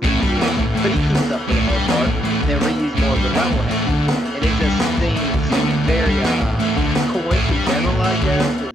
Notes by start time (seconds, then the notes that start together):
0.03 A1 A2, kick, crash
0.20 G2 G3, kick, crash
0.38 E2 E3, snare, crash
0.57 A1 A2, kick, crash
0.75 A1 A2, crash
0.94 D2 D3, kick, crash
1.15 snare, crash
1.33 crash
1.48 A1 A2, kick, crash
1.68 G2 G3, kick, crash
1.86 E2 E3, snare, crash
2.06 A1 A2, kick, crash
2.23 A1 A2, crash
2.41 D2 D3, kick, crash
2.61 snare, crash
2.79 crash
2.96 A1 A2, kick, crash
3.14 G2 G3, kick, crash
3.32 E2 E3, snare, crash
3.51 A1 A2, kick, crash
3.70 A1 A2, crash
3.87 D2 D3, kick, crash
4.08 snare, crash
4.25 crash
4.42 A1 A2, kick, crash
4.59 G2 G3, kick, crash
4.78 E2 E3, snare, crash
4.97 A1 A2, kick, crash
5.15 A1 A2, crash
5.33 D2 D3, kick, crash
5.50 D2 D3, snare, crash
5.70 crash
5.87 A1 A2, kick, crash
6.05 G2 G3, kick, crash
6.23 E2 E3, snare, crash
6.41 A1 A2, kick, crash
6.58 A1 A2, crash
6.77 D2 D3, kick, crash
6.95 snare, crash
7.14 crash
7.31 A1 A2, kick, crash
7.48 G2 G3, kick, crash
7.66 E2 E3, snare, crash
7.84 A1 A2, kick, crash
8.03 A1 A2, crash
8.21 D2 D3, kick, crash
8.40 snare, crash
8.58 crash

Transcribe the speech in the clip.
Ryu is, but he keeps up for the most part. And Ryu's more of the level-headed one. And it just seems very uh coincidental, I guess, that